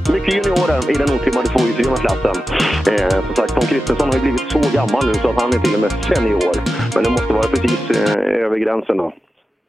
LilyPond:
<<
  \new Staff \with { instrumentName = "Analog polysynth" } { \time 4/4 \key ees \dorian \tempo 4 = 118 <ees' ges' bes'>8 <ees' ges' c''>16 <ees' ges' bes'>16 <ees' ges' bes'>16 r16 <ees' ges' bes'>8 <ees' ges' bes'>8 <ees' ges' bes'>16 <ees' ges' bes'>16 <ees' ges' c''>8 <ees' ges' bes'>8 | <ees' ges' bes'>8 <ees' ges' c''>16 <ees' ges' bes'>16 <ees' ges' bes'>16 r16 <ees' ges' bes'>8 <ees' ges' bes'>8 <ees' ges' bes'>16 <ees' ges' bes'>16 <ees' ges' c''>8 <ees' ges' bes'>8 | <des' f' bes'>8 <des' f' c''>16 <des' f' bes'>16 <des' f' bes'>16 r16 <des' f' bes'>8 <des' f' bes'>8 <des' f' bes'>16 <des' f' bes'>16 <des' f' c''>8 <des' f' bes'>8 | <des' f' bes'>8 <des' f' c''>16 <des' f' bes'>16 <des' f' bes'>16 r16 <des' f' bes'>8 <des' f' bes'>8 <des' f' bes'>16 <des' f' bes'>16 <des' f' c''>8 <des' f' bes'>8 | }
  \new Staff \with { instrumentName = "Clean electric guitar" } { \time 4/4 \key ees \dorian ees16 r16 bes16 ees16 ees16 r16 ees16 bes16 ees16 r16 bes16 ees16 bes16 r16 ees16 ees16 | ees16 r16 bes16 ees16 ees16 r16 ees16 bes16 ees16 r16 bes16 ees16 bes16 r16 ees16 ees16 | bes16 r16 f'16 bes16 bes16 r16 bes16 f'16 bes16 r16 f'16 bes16 f'16 r16 bes16 bes16 | bes16 r16 f'16 bes16 bes16 r16 bes16 f'16 bes16 r16 f'16 bes16 f'16 r16 bes16 bes16 | }
  \new Staff \with { instrumentName = "Analog synth bass" } { \clef bass \time 4/4 \key ees \dorian r16 ees,,16 r16 ees,,16 r16 ees,16 r16 ees,,16 r16 ees,,16 r16 bes,,16 r8 ees,,16 ees,,16 | r16 ees,,16 r16 ees,,16 r16 ees,16 r16 ees,,16 r16 ees,,16 r16 bes,,16 r8 ees,,16 ees,,16 | r16 bes,,16 r16 bes,,16 r16 bes,16 r16 bes,,16 r16 bes,,16 r16 f,16 r8 bes,,16 bes,,16 | r16 bes,,16 r16 bes,,16 r16 bes,16 r16 bes,,16 r16 bes,,16 r16 f,16 r4 | }
  \new DrumStaff \with { instrumentName = "Drums" } \drummode { \time 4/4 <hh bd>8 hh16 hh16 <hh sn>8 hh16 <hh bd>16 <hh bd>8 hh16 hh16 <hh sn>8 hh16 hh16 | <hh bd>8 hh16 hh16 <hh sn>16 sn16 hh16 <hh bd>16 <hh bd>8 hh16 hh16 <hh sn>8 hh16 hh16 | <hh bd>8 hh16 hh16 <hh sn>8 hh16 <hh bd>16 <hh bd>8 hh16 hh16 <hh sn>8 hh16 hh16 | <hh bd>8 hh16 hh16 <hh sn>16 sn16 hh16 <hh bd>16 <hh bd>8 <hh bd>16 hh16 <hh sn>8 <hh sn>16 <hh sn>16 | }
>>